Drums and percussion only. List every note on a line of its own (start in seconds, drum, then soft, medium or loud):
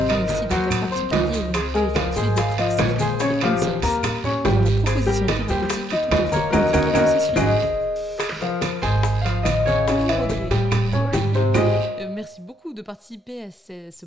0.09 high conga soft
0.09 high timbale medium
0.09 claves medium
0.09 maracas soft
0.29 high conga medium
0.29 low timbale medium
0.29 short guiro medium
0.29 maracas soft
0.49 high conga soft
0.49 high timbale medium
0.49 short guiro medium
0.49 maracas medium
0.70 high conga soft
0.70 low conga medium
0.70 high timbale loud
0.70 long guiro medium
0.70 claves medium
0.70 maracas medium
0.92 high conga soft
0.92 maracas soft
1.12 high conga medium
1.12 high timbale medium
1.12 low timbale medium
1.12 short guiro medium
1.12 maracas soft
1.33 short guiro medium
1.33 maracas medium
1.54 high bongo medium
1.54 high conga soft
1.54 high timbale medium
1.54 long guiro medium
1.54 claves medium
1.54 maracas medium
1.75 high bongo soft
1.75 high conga soft
1.75 maracas soft
1.95 high bongo medium
1.95 high conga loud
1.95 high timbale medium
1.95 low timbale medium
1.95 short guiro medium
1.95 claves medium
1.95 maracas soft
2.16 high bongo soft
2.16 high conga soft
2.16 short guiro medium
2.16 maracas medium
2.36 high bongo medium
2.36 high conga soft
2.36 high timbale medium
2.36 long guiro medium
2.36 maracas medium
2.58 high conga soft
2.58 high timbale medium
2.58 maracas soft
2.78 high bongo medium
2.78 low bongo medium
2.78 high conga medium
2.78 high timbale medium
2.78 low timbale medium
2.78 short guiro medium
2.78 claves medium
2.78 maracas soft
2.99 high bongo soft
2.99 high conga medium
2.99 short guiro medium
2.99 maracas medium
3.20 high bongo medium
3.20 high timbale medium
3.20 long guiro medium
3.20 maracas medium
3.40 high bongo soft
3.40 high conga soft
3.40 high timbale medium
3.40 claves medium
3.40 maracas soft
3.62 high bongo medium
3.62 high conga loud
3.62 low timbale medium
3.62 short guiro medium
3.62 maracas soft
3.82 high bongo soft
3.82 high conga soft
3.82 high timbale medium
3.82 short guiro medium
3.82 maracas medium
4.03 high bongo medium
4.03 high conga soft
4.03 low conga medium
4.03 high timbale medium
4.03 long guiro medium
4.03 claves medium
4.03 maracas medium
4.24 high conga soft
4.24 low conga medium
4.24 maracas soft
4.45 high bongo medium
4.45 low bongo loud
4.45 high conga medium
4.45 high timbale medium
4.45 low timbale medium
4.45 short guiro medium
4.45 maracas soft
4.66 high bongo soft
4.66 short guiro medium
4.66 maracas medium
4.86 high bongo medium
4.86 high conga soft
4.86 high timbale medium
4.86 long guiro medium
4.86 claves medium
4.86 maracas medium
5.07 high bongo soft
5.07 high conga soft
5.07 maracas soft
5.28 high bongo medium
5.28 high conga loud
5.28 high timbale loud
5.28 low timbale medium
5.28 short guiro medium
5.28 claves medium
5.28 maracas soft
5.48 high bongo soft
5.48 high conga soft
5.48 short guiro medium
5.48 maracas medium
5.70 high bongo medium
5.70 high conga soft
5.70 high timbale medium
5.70 long guiro medium
5.70 maracas medium
5.90 high conga soft
5.90 high timbale medium
5.90 maracas soft
6.11 high bongo medium
6.11 low bongo medium
6.11 high conga medium
6.11 high timbale medium
6.11 low timbale medium
6.11 short guiro medium
6.11 claves medium
6.11 maracas soft
6.32 high bongo soft
6.32 high conga medium
6.32 short guiro medium
6.32 maracas medium
6.53 low bongo loud
6.53 high conga loud
6.53 high timbale medium
6.53 long guiro loud
6.53 claves loud
6.53 maracas medium
6.74 low bongo loud
6.74 high conga loud
6.74 high timbale medium
6.74 long guiro loud
6.74 claves medium
6.74 maracas loud
6.94 low bongo medium
6.94 high conga loud
6.94 high timbale loud
6.94 long guiro medium
6.94 claves medium
6.94 maracas medium
7.36 low bongo loud
7.36 high conga loud
7.36 high timbale loud
7.36 long guiro loud
7.36 claves loud
7.36 maracas loud
8.19 high bongo medium
8.19 high conga soft
8.19 high timbale medium
8.19 long guiro medium
8.19 claves medium
8.19 maracas medium
8.41 high bongo soft
8.41 high conga soft
8.41 maracas soft
8.61 high bongo medium
8.61 high conga loud
8.61 high timbale medium
8.61 short guiro medium
8.61 claves medium
8.61 maracas medium
8.83 high bongo soft
8.83 high conga soft
8.83 high timbale medium
8.83 short guiro medium
8.83 maracas soft
9.03 high bongo medium
9.03 high conga soft
9.03 long guiro medium
9.03 maracas medium
9.25 high bongo soft
9.25 high conga soft
9.25 high timbale medium
9.25 maracas soft
9.45 high bongo soft
9.45 low bongo loud
9.45 high conga medium
9.45 high timbale medium
9.45 short guiro medium
9.45 claves medium
9.45 maracas medium
9.67 high conga medium
9.67 short guiro medium
9.67 maracas soft
9.88 high bongo medium
9.88 high conga soft
9.88 high timbale medium
9.88 long guiro medium
9.88 maracas medium
10.08 high bongo soft
10.08 high conga soft
10.08 high timbale medium
10.08 claves medium
10.08 maracas soft
10.29 high bongo medium
10.29 high conga medium
10.29 short guiro medium
10.29 maracas medium
10.50 high bongo soft
10.50 high conga soft
10.50 high timbale medium
10.50 short guiro medium
10.50 maracas soft
10.71 high bongo medium
10.71 high conga soft
10.71 low conga medium
10.71 high timbale medium
10.71 long guiro medium
10.71 claves medium
10.71 maracas medium
10.92 high bongo soft
10.92 high conga soft
10.92 low conga medium
10.92 maracas soft
11.13 high bongo soft
11.13 low bongo medium
11.13 high conga medium
11.13 high timbale medium
11.13 short guiro medium
11.13 maracas medium
11.33 high conga soft
11.33 short guiro medium
11.33 maracas soft
11.54 low bongo loud
11.54 low conga loud
11.54 low timbale loud
11.54 long guiro medium
11.54 claves loud
11.54 maracas medium